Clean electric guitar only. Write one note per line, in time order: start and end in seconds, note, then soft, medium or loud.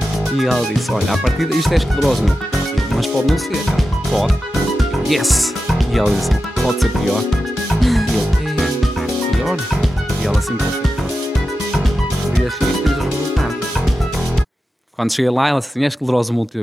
0.26 0.30 B4 medium
0.39 0.43 G#4 loud
0.51 0.58 G#4 loud
0.64 0.68 G#5 loud
1.14 1.21 C#5 loud
1.26 1.33 F#4 loud
1.39 1.43 F#4 loud
1.52 1.58 F#4 loud
1.90 1.99 F#5 medium
2.28 2.32 A#4 medium
2.41 2.44 F#4 loud
2.53 2.60 F#4 loud
2.66 2.69 F#5 loud
2.78 2.84 A#4 loud
3.28 3.35 B4 loud
3.41 3.45 B4 loud
3.54 3.60 B4 loud
3.92 4.01 B5 medium
4.29 4.33 D#5 medium
4.42 4.46 B4 loud
4.55 4.61 B4 loud
4.67 4.71 B5 loud
4.80 4.86 F5 loud
5.30 5.37 E4 loud
5.43 5.47 E4 loud
5.55 5.62 E4 loud
5.93 6.03 E5 medium
6.31 6.35 G#4 medium
6.44 6.48 E4 loud
6.56 6.63 E4 loud
6.69 6.73 E5 loud
6.82 6.88 A#4 loud
7.32 7.38 G#4 loud
7.45 7.49 G#4 loud
7.57 7.64 G#4 medium
7.95 8.05 G#5 medium
8.33 8.37 B4 medium
8.46 8.49 G#4 loud
8.58 8.68 G#4 loud
8.83 8.90 D#5 medium
9.21 9.31 A#4 loud
9.33 9.40 F#4 loud
9.46 9.50 F#4 loud
9.59 9.65 F#4 loud
9.97 10.06 F#5 medium
10.34 10.38 A#4 medium
10.47 10.51 F#4 loud
10.59 10.66 F#4 loud
10.72 10.76 F#5 loud
10.84 10.91 A#4 loud
11.35 11.42 B4 loud
11.48 11.52 B4 loud
11.60 11.67 B4 loud
11.98 12.08 B5 medium
12.36 12.40 D#5 medium
12.49 12.53 B4 loud
12.61 12.68 B4 loud
12.74 12.78 B5 loud
12.86 12.93 F5 loud
13.37 13.44 E4 loud
13.50 13.54 E4 loud
13.62 13.69 E4 loud
14.00 14.10 E5 medium
14.38 14.42 G#4 medium